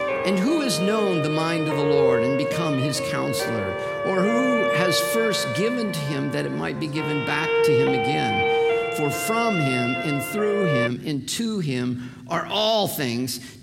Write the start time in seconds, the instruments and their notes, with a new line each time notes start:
Already playing: harp F1 F2 C3 A3 C4 D#4 G4 C5 D5 G5 C6
0.08 harp F#1 F#2 G#4 G#5, violin C#5
0.31 harp C#3
0.49 harp F#3, violin D#5
0.72 harp A#3
0.92 harp C#4
1.11 harp F#4
1.31 harp C#4
1.50 harp A#3
1.69 harp F#2 A#4 A#5, violin C#5
1.92 harp C#3
2.13 harp E3
2.35 harp A#3
2.52 harp C#4, violin D#5
2.77 harp E4
2.97 harp C#4, violin C#5
3.17 harp A#3
3.39 harp F1 F2 G4 G5, violin D5
3.63 harp D3
3.85 harp F3
4.06 harp A#3
4.26 harp D4 F4 F5
4.50 harp A#3
4.71 harp F3
4.93 harp D3
5.15 harp F2
5.38 harp C3
5.61 harp F3
5.84 harp A3
6.06 harp C4
6.29 harp A3
6.52 harp F3
6.76 harp C3
6.96 harp A#1, violin A#4
7.42 harp D4 F4 A#4
7.87 violin G5
8.27 harp D4 F4 A#4
8.70 harp A1, violin F5
9.11 harp D#4 F4 C5
9.94 harp D#4 F4 C5
10.37 harp A#1, violin D5
10.81 harp D4 F4 A#4